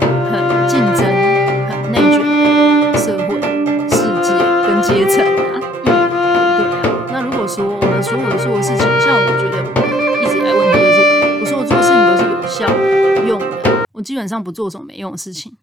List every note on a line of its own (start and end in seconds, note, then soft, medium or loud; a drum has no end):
0.00 0.20 C3 medium
0.00 0.21 G3 loud
0.00 1.00 F4 medium
0.00 frame drum medium
0.26 0.36 G3 medium
0.26 frame drum soft
0.37 0.47 C3 medium
0.37 0.48 G3 medium
0.49 0.69 C3 medium
0.49 0.70 G3 medium
0.49 frame drum medium
0.73 0.84 C3 medium
0.73 0.84 G3 loud
0.73 frame drum soft
0.86 0.96 C3 medium
0.86 0.97 G3 medium
0.98 1.18 C3 medium
0.98 1.19 G3 loud
0.98 1.72 G4 loud
0.98 frame drum medium
1.23 1.33 C3 medium
1.23 1.33 G3 medium
1.35 1.45 C3 medium
1.35 1.45 G3 medium
1.47 1.67 C3 medium
1.47 1.67 G3 medium
1.47 frame drum medium
1.71 1.81 C3 medium
1.71 1.82 G3 loud
1.71 frame drum soft
1.83 1.94 C3 medium
1.83 1.94 G3 medium
1.95 2.15 G3 medium
1.95 2.16 D4 loud
1.95 2.20 D4 loud
1.95 frame drum medium
2.20 2.30 G3 medium
2.20 2.31 D4 medium
2.20 3.15 D4 loud
2.20 frame drum soft
2.32 2.42 G3 medium
2.32 2.43 D4 medium
2.45 2.65 G3 medium
2.45 2.65 D4 loud
2.45 frame drum medium
2.69 2.79 G3 medium
2.69 2.80 D4 medium
2.81 2.91 G3 medium
2.81 2.92 D4 medium
2.93 3.13 G3 loud
2.93 3.13 D4 loud
2.93 frame drum medium
3.18 3.28 G3 medium
3.18 3.28 D4 loud
3.30 3.40 G3 medium
3.30 3.40 D4 medium
3.42 3.62 G3 loud
3.42 3.62 D4 loud
3.42 frame drum medium
3.66 3.76 G3 medium
3.66 3.77 D4 loud
3.66 frame drum soft
3.79 3.89 G3 medium
3.79 3.89 D4 medium
3.91 4.11 F3 medium
3.91 4.11 C4 loud
3.91 4.90 F4 medium
3.91 frame drum medium
4.15 4.25 F3 medium
4.15 4.26 C4 medium
4.15 frame drum soft
4.27 4.37 F3 medium
4.27 4.38 C4 medium
4.39 4.59 F3 medium
4.39 4.60 C4 loud
4.39 frame drum medium
4.63 4.74 F3 medium
4.63 4.74 C4 loud
4.63 frame drum soft
4.76 4.86 F3 medium
4.76 4.87 C4 medium
4.88 5.08 F3 medium
4.88 5.08 C4 loud
4.88 5.62 G4 loud
4.88 frame drum medium
5.12 5.23 F3 medium
5.12 5.23 C4 medium
5.25 5.35 F3 medium
5.25 5.36 C4 medium
5.37 5.57 F3 medium
5.37 5.57 C4 medium
5.37 frame drum medium
5.61 5.71 F3 medium
5.61 5.72 C4 medium
5.61 frame drum soft
5.73 5.84 F3 medium
5.73 5.84 C4 medium
5.85 6.05 A#2 medium
5.85 6.06 F3 loud
5.85 6.10 F4 loud
5.85 frame drum medium
6.10 6.20 A#2 medium
6.10 6.21 F3 medium
6.10 7.04 F4 loud
6.10 frame drum soft
6.23 6.33 A#2 medium
6.23 6.33 F3 medium
6.35 6.54 A#2 medium
6.35 6.55 F3 medium
6.35 frame drum medium
6.59 6.69 A#2 medium
6.59 6.70 F3 medium
6.59 frame drum soft
6.71 6.81 A#2 medium
6.71 6.82 F3 medium
6.83 7.03 A#2 loud
6.83 7.04 F3 loud
6.83 frame drum medium
7.07 7.18 A#2 medium
7.07 7.18 F3 medium
7.19 7.30 A#2 medium
7.19 7.30 F3 medium
7.32 7.52 A#2 medium
7.32 7.52 F3 loud
7.32 frame drum medium
7.57 7.67 A#2 medium
7.57 7.67 F3 medium
7.57 frame drum soft
7.69 7.79 A#2 medium
7.69 7.80 F3 medium
7.81 8.01 C3 medium
7.81 8.01 G3 loud
7.81 7.92 G4 medium
7.81 frame drum medium
7.90 8.00 A#4 medium
7.99 8.08 G4 medium
8.06 8.15 C3 medium
8.06 8.16 G3 medium
8.06 8.16 A#4 medium
8.06 frame drum soft
8.14 8.25 G4 medium
8.18 8.28 C3 medium
8.18 8.28 G3 medium
8.23 8.33 A#4 medium
8.30 8.49 C3 medium
8.30 8.50 G3 medium
8.30 8.40 G4 medium
8.30 frame drum medium
8.38 8.48 A#4 medium
8.46 8.81 G4 medium
8.55 8.64 C3 medium
8.55 8.65 G3 medium
8.55 frame drum soft
8.66 8.76 C3 medium
8.66 8.77 G3 medium
8.79 8.98 C3 medium
8.79 8.98 G3 medium
8.79 9.52 A#4 loud
8.79 frame drum medium
9.03 9.12 C3 medium
9.03 9.13 G3 medium
9.15 9.25 C3 medium
9.15 9.26 G3 medium
9.28 9.47 C3 medium
9.28 9.47 G3 medium
9.28 frame drum medium
9.52 9.62 C3 medium
9.52 9.62 G3 loud
9.52 frame drum soft
9.65 9.74 C3 medium
9.65 9.74 G3 medium
9.76 9.95 G3 medium
9.76 9.96 D4 loud
9.76 9.85 C5 medium
9.76 frame drum medium
9.83 9.93 D5 medium
9.91 10.00 C5 medium
9.99 10.10 G3 medium
9.99 10.11 D4 medium
9.99 10.09 D5 medium
9.99 frame drum soft
10.07 10.16 C5 medium
10.12 10.22 G3 medium
10.12 10.22 D4 medium
10.12 10.25 D5 medium
10.23 10.44 G3 medium
10.23 10.44 D4 loud
10.23 10.32 C5 medium
10.23 frame drum medium
10.31 10.41 D5 medium
10.39 10.74 C5 medium
10.48 10.58 G3 medium
10.48 10.59 D4 medium
10.48 frame drum soft
10.60 10.70 G3 medium
10.60 10.71 D4 medium
10.73 10.92 G3 medium
10.73 10.93 D4 medium
10.73 11.46 D5 loud
10.73 frame drum medium
10.97 11.07 G3 medium
10.97 11.07 D4 medium
11.10 11.19 G3 medium
11.10 11.20 D4 medium
11.21 11.41 G3 medium
11.21 11.41 D4 loud
11.21 frame drum medium
11.45 11.55 G3 medium
11.45 11.56 D4 loud
11.45 frame drum soft
11.57 11.67 G3 medium
11.57 11.68 D4 medium
11.70 11.89 F3 medium
11.70 11.90 C4 loud
11.70 12.39 F4 loud
11.70 frame drum medium
11.94 12.04 F3 medium
11.94 12.05 C4 medium
11.94 frame drum soft
12.06 12.16 F3 medium
12.06 12.17 C4 medium
12.19 12.38 F3 medium
12.19 12.39 C4 loud
12.19 frame drum medium
12.42 12.52 F3 medium
12.42 12.53 C4 loud
12.42 frame drum soft
12.55 12.65 F3 medium
12.55 12.65 C4 medium
12.61 12.70 A#4 medium
12.67 12.87 F3 medium
12.67 12.87 C4 loud
12.67 13.41 G4 loud
12.67 frame drum medium
12.91 13.01 F3 medium
12.91 13.02 C4 medium
13.03 13.13 F3 medium
13.03 13.13 C4 medium
13.15 13.35 F3 medium
13.15 13.35 C4 medium
13.15 frame drum medium
13.40 13.49 F3 medium
13.40 13.50 C4 medium
13.40 frame drum soft
13.51 13.61 F3 medium
13.51 13.62 C4 medium
13.64 13.83 F3 medium
13.64 13.84 C4 loud
13.64 13.85 A#4 loud
13.64 frame drum medium